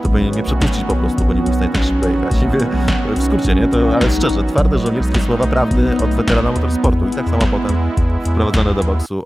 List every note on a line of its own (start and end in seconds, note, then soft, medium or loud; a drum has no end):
0.00 4.54 B3 medium
0.05 0.25 B1 loud
0.05 4.54 D#3 medium
0.05 6.80 F#3 medium
0.05 0.35 G#3 medium
0.05 4.54 C#4 medium
0.05 4.54 F#4 medium
0.05 kick loud
0.05 closed hi-hat medium
0.33 0.91 A3 medium
0.33 closed hi-hat medium
0.47 0.67 B1 loud
0.61 kick loud
0.61 snare loud
0.61 closed hi-hat medium
0.90 1.10 B1 loud
0.90 1.18 B3 medium
0.90 closed hi-hat medium
1.18 1.38 B1 loud
1.18 1.71 B3 loud
1.18 kick loud
1.18 closed hi-hat medium
1.46 1.66 B1 loud
1.46 closed hi-hat medium
1.75 2.05 B1 loud
1.75 2.27 C#4 loud
1.75 kick loud
1.75 snare loud
1.75 closed hi-hat medium
2.03 2.23 A1 medium
2.03 closed hi-hat medium
2.31 2.51 B1 loud
2.31 2.61 A3 loud
2.31 kick loud
2.31 closed hi-hat medium
2.60 3.18 B3 loud
2.60 closed hi-hat medium
2.74 2.94 B1 loud
2.88 kick loud
2.88 snare loud
2.88 closed hi-hat medium
3.16 3.36 B1 loud
3.16 3.44 C#4 loud
3.16 closed hi-hat medium
3.45 3.64 B1 loud
3.45 3.71 C#4 loud
3.45 kick loud
3.45 closed hi-hat medium
3.73 3.93 B1 loud
3.73 4.03 C#4 loud
3.73 closed hi-hat medium
4.01 4.21 B1 loud
4.01 4.57 D#4 loud
4.01 kick loud
4.01 snare loud
4.01 closed hi-hat medium
4.29 4.49 A1 medium
4.29 closed hi-hat medium
4.58 4.78 B1 loud
4.58 4.88 F#3 loud
4.58 9.06 B3 medium
4.58 6.82 D#4 medium
4.58 kick loud
4.58 closed hi-hat medium
4.86 5.44 G#3 loud
4.86 closed hi-hat medium
5.00 5.20 B1 medium
5.14 kick loud
5.14 snare loud
5.14 closed hi-hat medium
5.43 5.62 B1 medium
5.43 5.72 A3 loud
5.43 closed hi-hat medium
5.71 5.91 B1 loud
5.71 6.01 B3 loud
5.71 kick loud
5.71 closed hi-hat medium
5.99 6.19 B1 loud
5.99 6.57 A3 loud
5.99 closed hi-hat medium
6.27 6.47 B1 loud
6.27 kick loud
6.27 snare loud
6.27 closed hi-hat medium
6.56 6.76 D#2 medium
6.56 8.54 B3 loud
6.56 closed hi-hat medium
6.84 7.04 E2 loud
6.84 9.06 G#3 medium
6.84 9.06 E4 medium
6.84 kick loud
6.84 closed hi-hat medium
7.12 closed hi-hat medium
7.27 7.46 E2 loud
7.41 kick loud
7.41 snare loud
7.41 closed hi-hat medium
7.69 7.89 E2 loud
7.69 closed hi-hat medium
7.97 8.17 E2 loud
7.97 kick loud
7.97 closed hi-hat medium
8.25 8.45 E2 loud
8.25 closed hi-hat medium
8.54 8.74 E2 loud
8.54 kick loud
8.54 snare loud
8.54 closed hi-hat medium
8.82 9.02 D#2 medium
8.82 closed hi-hat medium